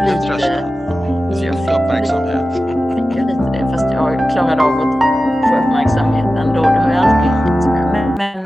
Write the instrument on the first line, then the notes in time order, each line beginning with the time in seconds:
grand piano
Already playing: C2 D4 A5
0.00 G3 G5
0.23 D4
0.42 E4 F5
0.66 D4
0.88 F2
1.08 C4
1.29 G3
1.51 C4
1.68 D4 E5
1.91 C4
2.09 A4 F5
2.34 C4
2.55 F4
2.76 C4
2.97 A#3
3.18 C4
3.39 C2
3.60 C4
3.78 G3 E5
4.00 C4
4.19 D4 G5
4.41 C4
4.60 G4 C6
4.83 C4
5.01 D4 A#5
5.25 C4
5.43 A#3 A5
5.66 C4
5.85 A1
6.05 C4
6.25 G3
6.45 C4
6.64 D4 G5
6.86 C4
7.03 D2 A5
7.24 C4
7.45 F3
7.65 C4
7.86 D4
8.07 C4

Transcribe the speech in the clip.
lite... Tröstad. Ja, du fick lite fick uppmärksamhet. Jag fick ju lite det, fast jag klarade av att få uppmärksamhet ändå. Det har jag alltid ja. lyckats med. Men, men,